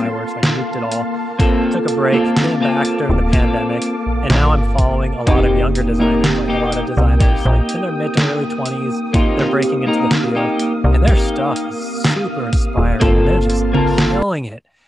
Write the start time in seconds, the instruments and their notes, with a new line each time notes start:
Already playing: synth keys A#3 C4 F4 A4, string machine A#3 F5 A5 C6
0.43 snare, closed hi-hat
0.67 muted clean electric guitar stroke
0.91 closed hi-hat
1.39 clean electric guitar A#3 C4 F4 A4, synth keys A#3 C4 F4 A4, string machine D6, kick, closed hi-hat
1.88 closed hi-hat
2.12 clean electric guitar A#3 C4 F4 A4, synth keys A#3 C4 F4 A4
2.36 snare, closed hi-hat
2.60 clean electric guitar A#3 C4 F4 A4
2.85 closed hi-hat
3.09 fm bass D1
3.32 clean electric guitar A#3 C4 F4 A4, kick, closed hi-hat
3.82 closed hi-hat
4.07 fm bass A#1
4.30 fm bass A#1, snare, closed hi-hat
4.54 fm bass G1, muted clean electric guitar stroke
4.79 kick, closed hi-hat
5.27 fm bass F1, clean electric guitar A#3 D#4 G4, synth keys A#3 C4 D#4 G4, string machine A#3 G5 D#6, kick, closed hi-hat
5.75 closed hi-hat
5.99 synth keys A#3 C4 D#4 G4, clean electric guitar A#3 D#4 A#4
6.24 snare, closed hi-hat
6.48 clean electric guitar A#3 D#4 G4
6.72 closed hi-hat
6.97 fm bass C2
7.20 fm bass A#1, clean electric guitar A#3 D#4 G4, kick, closed hi-hat
7.45 fm bass A#1
7.69 closed hi-hat
8.17 snare, closed hi-hat
8.41 muted clean electric guitar stroke
8.66 closed hi-hat
9.13 clean electric guitar A#3 D#4 F4, synth keys A#3 C4 D#4 G4, string machine F5, kick, closed hi-hat
9.39 snare
9.62 closed hi-hat
9.86 synth keys A#3 C4 D#4 G4, clean electric guitar A#3 D#4 A#4
10.11 snare, closed hi-hat
10.35 clean electric guitar A#3 D#4 G4
10.60 closed hi-hat
10.84 fm bass C2
11.07 clean electric guitar A#3 D#4 G4, kick, closed hi-hat
11.56 closed hi-hat
12.04 snare, closed hi-hat
12.29 muted clean electric guitar stroke
12.53 kick, closed hi-hat
12.77 fm bass D#1
13.00 fm bass G1, clean electric guitar A#3 C4 F4 A4, synth keys A#3 C4 F4 A4, string machine A5 C6, kick, closed hi-hat, high conga
13.26 high conga
13.50 closed hi-hat
13.73 clean electric guitar A#3 C4 F4 A#4, synth keys A#3 C4 F4 A5, high conga
13.98 snare, closed hi-hat, high conga